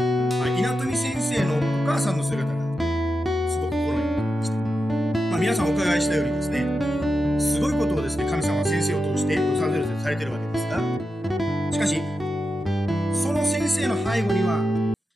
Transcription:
Already playing: B2 F#4
0.19 A3
0.31 B3
0.45 F#4
0.90 A2 E4
1.14 B2 D4
1.37 C#3 E3 A3 C#4
1.62 E4
2.32 A3
2.78 E2 E4
3.26 F#4
3.72 D4
3.96 C#4
4.18 A2
4.41 A3
4.65 A3
4.90 D4
5.14 A3 E4
5.38 F#4
5.59 D2 D3 F#3 A3 D4
5.83 D3 D4
6.07 A3
6.31 F#3 A3
6.54 B3
6.81 C#4
7.00 D2 D4
7.25 D3
7.72 D4
7.97 E4
8.19 F#4
8.43 G2 D4
8.65 D3 G4
8.90 D4
9.14 B3 D4
9.37 F#4
9.58 E4
9.83 A2 C#4
10.07 E3
10.31 A3
10.54 E4
10.77 B2 F#4
11.00 A2 E4
11.24 G2 E4
11.30 F#4
11.40 E4
11.47 D3
11.73 D4
11.96 E4
12.20 F#4
12.65 G2 G4
12.88 E3 E4
13.14 B3
13.36 D4
13.60 E4
13.83 F#4
14.06 A2 G4
14.29 A3 G4
14.55 C#4
14.75 E4

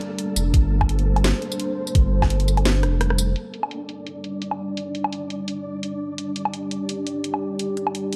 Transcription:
Already playing: G3 A#3 D4 A4 D5
0.01 closed hi-hat
0.19 closed hi-hat
0.36 F1, tambourine
0.54 G1 C5, kick, closed hi-hat
0.81 kick, low woodblock
0.89 closed hi-hat
0.99 closed hi-hat
1.16 closed hi-hat, low woodblock
1.24 snare, closed hi-hat
1.42 closed hi-hat
1.52 tambourine
1.60 closed hi-hat
1.87 tambourine
1.95 G1, kick, closed hi-hat
2.22 kick, snare, low woodblock
2.30 closed hi-hat
2.40 closed hi-hat
2.48 tambourine
2.57 closed hi-hat, low woodblock
2.65 snare, closed hi-hat
2.83 F1, cross-stick, closed hi-hat
3.01 cross-stick, closed hi-hat
3.10 cross-stick
3.18 tambourine
3.36 G3 D4 D5, closed hi-hat
3.54 closed hi-hat
3.63 low woodblock
3.71 closed hi-hat
3.89 closed hi-hat
4.07 closed hi-hat
4.24 closed hi-hat
4.42 closed hi-hat
4.51 low woodblock
4.77 closed hi-hat
4.95 closed hi-hat
5.04 low woodblock
5.13 closed hi-hat
5.30 closed hi-hat
5.48 closed hi-hat
5.83 closed hi-hat
6.18 G4, closed hi-hat
6.36 closed hi-hat
6.45 low woodblock
6.54 closed hi-hat
6.71 closed hi-hat
6.89 closed hi-hat
7.07 closed hi-hat
7.24 closed hi-hat
7.34 low woodblock
7.59 closed hi-hat
7.77 closed hi-hat
7.87 low woodblock
7.95 closed hi-hat
8.13 closed hi-hat

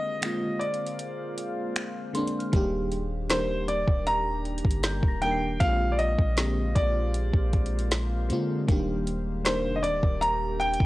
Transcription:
Already playing: D3 G#3 A#3 C4 F4 G#4 C5 D#5 F5
0.21 D3 G#3 A#3 C4, finger snap, closed hi-hat
0.25 F4
0.59 D5, closed hi-hat
0.74 closed hi-hat
0.86 closed hi-hat
0.99 closed hi-hat
1.38 closed hi-hat
1.76 finger snap, closed hi-hat
2.13 D3 G#3 A#3 C4 C6, closed hi-hat
2.17 D4
2.27 closed hi-hat
2.39 F6, closed hi-hat
2.52 D#1 D#3 G3 A#3 D4 G4, kick, closed hi-hat
2.92 closed hi-hat
3.29 D#3 G3 A#3 D4 C5, snare, closed hi-hat
3.33 A#4
3.68 D5, closed hi-hat
3.88 D#1, kick
4.07 A#5, closed hi-hat
4.45 closed hi-hat
4.58 closed hi-hat
4.65 G1, kick
4.71 closed hi-hat
4.83 G6, snare, closed hi-hat
5.03 D#1, kick
5.08 A#6
5.21 D#3 G3 A#3 D4 G5, closed hi-hat
5.25 A#4
5.31 C7
5.59 A#1 D3 G#3 A#3 C4 F4 C5 F5, kick, closed hi-hat
5.92 D5
5.99 D#5, closed hi-hat
6.19 A#1, kick
6.36 D3 G#3 A#3 C4, snare, closed hi-hat
6.40 G4
6.75 A#1 D5, kick, closed hi-hat
7.14 closed hi-hat
7.33 A#1, kick
7.53 kick, closed hi-hat
7.66 closed hi-hat
7.79 closed hi-hat
7.91 snare, closed hi-hat
8.29 D3 G#3 A#3 C4 F4, closed hi-hat
8.67 D#1 D#3 G3 A#3 D4 G4, kick, closed hi-hat
9.07 closed hi-hat
9.44 D#3 G3 A#3 D4 A#4 C5, snare, closed hi-hat
9.65 F1
9.76 D#5
9.83 D#1 D5, closed hi-hat
10.03 D#1, kick
10.21 A#5, closed hi-hat
10.60 G5, closed hi-hat
10.74 closed hi-hat
10.80 D#1, kick

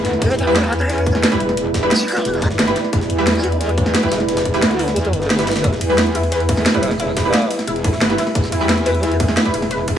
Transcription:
Already playing: E4 B4 E5
0.05 D2, snare, closed hi-hat
0.13 snare
0.22 E1 D5, kick, closed hi-hat
0.30 snare
0.39 E2, closed hi-hat
0.47 G3 E4 B4
0.56 snare, closed hi-hat
0.64 closed hi-hat
0.73 closed hi-hat
0.81 closed hi-hat
0.90 closed hi-hat, open hi-hat
0.98 closed hi-hat
1.06 kick, closed hi-hat
1.15 snare
1.23 snare, closed hi-hat
1.32 G3 E4 B4, kick, closed hi-hat
1.40 E1, closed hi-hat
1.49 snare, closed hi-hat
1.57 closed hi-hat
1.74 kick, snare, closed hi-hat
1.83 G3 E4 B4
1.91 snare, closed hi-hat
2.00 closed hi-hat
2.08 closed hi-hat, open hi-hat
2.17 snare, closed hi-hat
2.25 E1, closed hi-hat
2.34 closed hi-hat
2.42 kick, closed hi-hat
2.51 snare
2.59 G1, snare, closed hi-hat
2.67 G3 E4 B4, closed hi-hat
2.76 snare, closed hi-hat
2.84 snare
2.93 E1, kick, closed hi-hat
3.01 snare
3.10 E2, closed hi-hat
3.18 G3 E4 B4
3.27 snare, closed hi-hat
3.35 closed hi-hat
3.44 closed hi-hat
3.52 closed hi-hat
3.61 closed hi-hat, open hi-hat
3.69 closed hi-hat
3.78 kick, closed hi-hat
3.86 snare
3.95 snare, closed hi-hat
4.03 G3 E4 B4, kick, closed hi-hat
4.12 E1, snare, closed hi-hat
4.20 snare, closed hi-hat
4.29 snare, closed hi-hat
4.37 snare, closed hi-hat
4.45 kick, closed hi-hat
4.54 G3 E4 B4, snare, closed hi-hat
4.62 D2, snare, closed hi-hat
4.71 closed hi-hat
4.79 closed hi-hat, open hi-hat
4.88 snare, closed hi-hat
4.96 E2, closed hi-hat
5.05 closed hi-hat
5.13 G1, closed hi-hat
5.22 snare
5.30 snare, closed hi-hat
5.39 G3 E4 B4, snare, closed hi-hat
5.47 snare, closed hi-hat
5.51 snare, closed hi-hat
5.56 snare, closed hi-hat
5.64 E1 E4 E5, kick, closed hi-hat
5.73 snare
5.81 E2, closed hi-hat, ride
5.90 G3 E4 B4
5.98 E4, snare, closed hi-hat
6.06 closed hi-hat
6.15 E4, closed hi-hat, ride
6.23 closed hi-hat
6.32 B4, closed hi-hat, open hi-hat
6.40 closed hi-hat
6.49 E4, kick, closed hi-hat, ride
6.57 snare
6.66 snare, closed hi-hat
6.74 G3 E4 B4, kick, closed hi-hat
6.83 E1 E4, closed hi-hat, ride
6.91 snare, closed hi-hat
7.00 E4, closed hi-hat
7.17 B4, kick, snare, closed hi-hat, ride
7.25 G3 E4 B4
7.34 E4, snare, closed hi-hat
7.42 closed hi-hat
7.51 closed hi-hat, open hi-hat, ride
7.59 snare, closed hi-hat
7.67 E1 E4, closed hi-hat
7.76 closed hi-hat
7.84 E4, kick, closed hi-hat, ride
7.93 snare
8.01 G1 B4, snare, closed hi-hat
8.10 G3 E4 B4, closed hi-hat
8.18 E4, snare, closed hi-hat, ride
8.27 snare
8.35 E1, kick, closed hi-hat
8.44 snare
8.52 E2 E4, closed hi-hat, ride
8.61 G3 E4 B4
8.69 E4, snare, closed hi-hat
8.78 closed hi-hat
8.86 B4, closed hi-hat, ride
8.95 closed hi-hat
9.03 E4, closed hi-hat, open hi-hat
9.12 closed hi-hat
9.20 kick, closed hi-hat, ride
9.28 snare
9.37 E4, snare, closed hi-hat
9.45 G3 E4 B4, kick, closed hi-hat
9.54 E1 E4, closed hi-hat, ride
9.62 snare, closed hi-hat
9.71 B4, closed hi-hat
9.88 E4, kick, closed hi-hat, ride

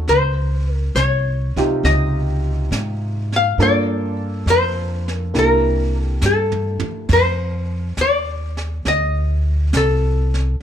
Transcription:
Already playing: A3 C#4 D#4 F#4 A4
0.08 C#2 C5, brush sweep, snare
0.73 A#4
0.95 C2 C#5, snare, hi-hat pedal
1.56 C3 D#4 F4 G4, muted upright bass stroke, kick, snare
1.83 C#2 D#5, brush sweep, snare
2.71 G#2, snare, hi-hat pedal
3.32 F5, snare
3.58 G2 A#3 D4 F4 A4, brush sweep, snare
3.62 D5
4.46 F2, snare, hi-hat pedal
4.50 C5
5.08 snare
5.13 A#4
5.34 C2 A#3 D4 E4 G4, brush sweep, snare
5.39 A#4
5.99 A4
6.21 G2, snare, hi-hat pedal
6.26 A4
6.52 floor tom
6.80 muted upright bass stroke, floor tom
7.09 F2, brush sweep, kick, snare, crash
7.13 C5
7.97 D#2, snare, hi-hat pedal
8.01 D5
8.57 snare
8.85 D2 D#5, brush sweep, snare
9.73 C2 A4, snare, hi-hat pedal
10.34 snare

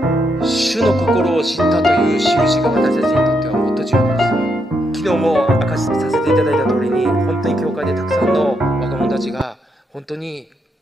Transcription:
Already playing: C4 C5
0.02 C2 E3
0.41 A#3 C4 E4
0.80 G1 C4 C5
1.07 A#3 A#4
1.19 A#3 C4 E4
1.58 F2 D#4 D#5
1.85 F4 F5
1.97 G#3 A#3 D#4 F4 G4
2.25 F4 F5
2.37 C2 D#4 D#5
2.64 A#3 A#4
2.75 G#3 A#3 C4 D#4 F4 G4 C5
3.03 D#4 D#5
3.14 C2 D#5
3.19 D#4
3.53 G#3 A#3 D#4 F4 G4
3.93 A#1 C4 C5
4.09 E5
4.19 F4 F5
4.31 G#3 A#3 C4 D4
4.71 D#2
5.09 G3 C4 D#4
5.35 C#5
5.49 A#1 C5
5.75 D#4
5.87 G3 C4 D#4 G4
6.13 A#4
6.26 G#2 B4
6.53 A#4
6.65 G#3 A#3 B3 F#4
6.69 G#4
6.92 F#4
7.05 G2
7.09 F4
7.44 G3 A3 B3 F4
7.83 F#2
8.11 C5
8.21 F#3 G#3 A#3 F4
8.27 C#5
8.60 C#2
9.00 F#3 G#3 A#3 F4

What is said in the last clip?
主の心を知ったという印が私たちにとってはもっと重要でした。昨日も明かしさせていただいた通りに、本当に教会でたくさんの若者たちが本当に